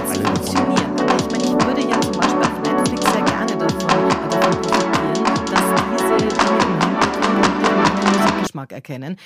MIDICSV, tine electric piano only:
0, 0, Header, 1, 2, 480
1, 0, Start_track
1, 0, Key_signature, 2, "minor"
1, 0, Tempo, 416667
1, 1851, Time_signature, 4, 2, 24, 8
1, 9755, End_track
2, 0, Start_track
2, 0, Title_t, "Tine electric piano"
2, 0, Program_c, 0, 4
2, 0, Note_on_c, 0, 50, 95
2, 0, Note_on_c, 0, 57, 87
2, 0, Note_on_c, 0, 59, 85
2, 0, Note_on_c, 0, 61, 83
2, 0, Note_on_c, 0, 66, 97
2, 173, Control_c, 0, 64, 127
2, 612, Note_off_c, 0, 50, 0
2, 618, Note_off_c, 0, 57, 0
2, 623, Note_off_c, 0, 59, 0
2, 630, Note_off_c, 0, 61, 0
2, 636, Note_off_c, 0, 66, 0
2, 639, Note_on_c, 0, 50, 79
2, 645, Note_on_c, 0, 57, 72
2, 651, Note_on_c, 0, 59, 73
2, 656, Note_on_c, 0, 61, 73
2, 662, Note_on_c, 0, 66, 83
2, 1092, Note_off_c, 0, 50, 0
2, 1101, Note_off_c, 0, 57, 0
2, 1104, Note_off_c, 0, 59, 0
2, 1105, Note_on_c, 0, 50, 89
2, 1107, Note_off_c, 0, 61, 0
2, 1110, Note_off_c, 0, 66, 0
2, 1116, Note_on_c, 0, 57, 82
2, 1128, Note_on_c, 0, 59, 85
2, 1140, Note_on_c, 0, 61, 80
2, 1150, Note_on_c, 0, 66, 101
2, 1811, Note_off_c, 0, 50, 0
2, 1817, Note_off_c, 0, 57, 0
2, 1822, Note_off_c, 0, 59, 0
2, 1824, Note_on_c, 0, 50, 94
2, 1828, Note_off_c, 0, 61, 0
2, 1834, Note_off_c, 0, 66, 0
2, 1837, Note_on_c, 0, 57, 88
2, 1847, Note_on_c, 0, 59, 85
2, 1859, Note_on_c, 0, 61, 88
2, 1871, Note_on_c, 0, 66, 98
2, 2530, Note_off_c, 0, 50, 0
2, 2537, Note_off_c, 0, 57, 0
2, 2542, Note_off_c, 0, 59, 0
2, 2548, Note_off_c, 0, 61, 0
2, 2554, Note_off_c, 0, 66, 0
2, 2559, Note_on_c, 0, 50, 84
2, 2565, Note_on_c, 0, 57, 71
2, 2571, Note_on_c, 0, 59, 75
2, 2576, Note_on_c, 0, 61, 74
2, 2583, Note_on_c, 0, 66, 85
2, 3014, Note_off_c, 0, 50, 0
2, 3021, Note_off_c, 0, 57, 0
2, 3024, Note_off_c, 0, 59, 0
2, 3027, Note_off_c, 0, 61, 0
2, 3028, Note_on_c, 0, 50, 90
2, 3030, Note_off_c, 0, 66, 0
2, 3040, Note_on_c, 0, 57, 83
2, 3050, Note_on_c, 0, 59, 80
2, 3062, Note_on_c, 0, 61, 82
2, 3075, Note_on_c, 0, 66, 104
2, 3732, Note_off_c, 0, 50, 0
2, 3739, Note_off_c, 0, 57, 0
2, 3744, Note_off_c, 0, 59, 0
2, 3747, Note_on_c, 0, 54, 96
2, 3750, Note_off_c, 0, 61, 0
2, 3756, Note_off_c, 0, 66, 0
2, 3758, Note_on_c, 0, 57, 90
2, 3771, Note_on_c, 0, 61, 84
2, 3782, Note_on_c, 0, 64, 84
2, 3786, Control_c, 0, 64, 0
2, 3794, Note_on_c, 0, 66, 99
2, 4008, Control_c, 0, 64, 127
2, 4452, Note_off_c, 0, 54, 0
2, 4458, Note_off_c, 0, 57, 0
2, 4464, Note_off_c, 0, 61, 0
2, 4470, Note_off_c, 0, 64, 0
2, 4476, Note_off_c, 0, 66, 0
2, 4482, Note_on_c, 0, 54, 79
2, 4487, Note_on_c, 0, 57, 75
2, 4492, Note_on_c, 0, 61, 72
2, 4498, Note_on_c, 0, 64, 71
2, 4505, Note_on_c, 0, 66, 89
2, 4934, Note_off_c, 0, 54, 0
2, 4942, Note_off_c, 0, 57, 0
2, 4945, Note_off_c, 0, 61, 0
2, 4947, Note_off_c, 0, 64, 0
2, 4948, Note_on_c, 0, 54, 89
2, 4951, Note_off_c, 0, 66, 0
2, 4959, Note_on_c, 0, 57, 85
2, 4971, Note_on_c, 0, 61, 89
2, 4982, Note_on_c, 0, 64, 80
2, 4994, Note_on_c, 0, 66, 98
2, 5653, Note_off_c, 0, 54, 0
2, 5658, Note_off_c, 0, 57, 0
2, 5664, Note_off_c, 0, 61, 0
2, 5667, Note_on_c, 0, 54, 94
2, 5669, Note_off_c, 0, 64, 0
2, 5675, Note_off_c, 0, 66, 0
2, 5678, Note_on_c, 0, 57, 87
2, 5690, Note_on_c, 0, 61, 90
2, 5701, Note_on_c, 0, 64, 89
2, 5713, Note_on_c, 0, 66, 105
2, 6372, Note_off_c, 0, 54, 0
2, 6377, Note_off_c, 0, 57, 0
2, 6384, Note_off_c, 0, 61, 0
2, 6389, Note_off_c, 0, 64, 0
2, 6395, Note_off_c, 0, 66, 0
2, 6400, Note_on_c, 0, 54, 80
2, 6404, Note_on_c, 0, 57, 72
2, 6411, Note_on_c, 0, 61, 75
2, 6417, Note_on_c, 0, 64, 74
2, 6422, Note_on_c, 0, 66, 94
2, 6855, Note_off_c, 0, 54, 0
2, 6861, Note_off_c, 0, 57, 0
2, 6864, Note_off_c, 0, 61, 0
2, 6867, Note_off_c, 0, 64, 0
2, 6868, Note_on_c, 0, 54, 91
2, 6870, Note_off_c, 0, 66, 0
2, 6880, Note_on_c, 0, 57, 89
2, 6892, Note_on_c, 0, 61, 82
2, 6904, Note_on_c, 0, 64, 82
2, 6914, Note_on_c, 0, 66, 101
2, 7573, Note_off_c, 0, 54, 0
2, 7579, Note_off_c, 0, 57, 0
2, 7584, Note_off_c, 0, 61, 0
2, 7588, Note_on_c, 0, 55, 95
2, 7591, Note_off_c, 0, 64, 0
2, 7596, Note_off_c, 0, 66, 0
2, 7600, Note_on_c, 0, 57, 88
2, 7610, Note_on_c, 0, 59, 90
2, 7622, Note_on_c, 0, 62, 85
2, 7627, Control_c, 0, 64, 0
2, 7633, Note_on_c, 0, 66, 105
2, 7807, Control_c, 0, 64, 127
2, 8293, Note_off_c, 0, 55, 0
2, 8298, Note_off_c, 0, 57, 0
2, 8303, Note_off_c, 0, 59, 0
2, 8310, Note_off_c, 0, 62, 0
2, 8315, Note_off_c, 0, 66, 0
2, 8321, Note_on_c, 0, 55, 79
2, 8327, Note_on_c, 0, 57, 72
2, 8331, Note_on_c, 0, 59, 74
2, 8338, Note_on_c, 0, 62, 74
2, 8345, Note_on_c, 0, 66, 87
2, 8774, Note_off_c, 0, 55, 0
2, 8782, Note_off_c, 0, 57, 0
2, 8784, Note_off_c, 0, 59, 0
2, 8787, Note_off_c, 0, 62, 0
2, 8788, Note_on_c, 0, 55, 90
2, 8791, Note_off_c, 0, 66, 0
2, 8798, Note_on_c, 0, 57, 83
2, 8810, Note_on_c, 0, 59, 83
2, 8822, Note_on_c, 0, 62, 84
2, 8833, Note_on_c, 0, 66, 104
2, 9492, Note_off_c, 0, 55, 0
2, 9497, Note_off_c, 0, 57, 0
2, 9504, Note_off_c, 0, 59, 0
2, 9507, Note_on_c, 0, 55, 94
2, 9509, Note_off_c, 0, 62, 0
2, 9515, Note_off_c, 0, 66, 0
2, 9519, Note_on_c, 0, 57, 89
2, 9530, Note_on_c, 0, 59, 86
2, 9543, Note_on_c, 0, 62, 88
2, 9553, Note_on_c, 0, 66, 101
2, 9755, Note_off_c, 0, 55, 0
2, 9755, Note_off_c, 0, 57, 0
2, 9755, Note_off_c, 0, 59, 0
2, 9755, Note_off_c, 0, 62, 0
2, 9755, Note_off_c, 0, 66, 0
2, 9755, End_track
0, 0, End_of_file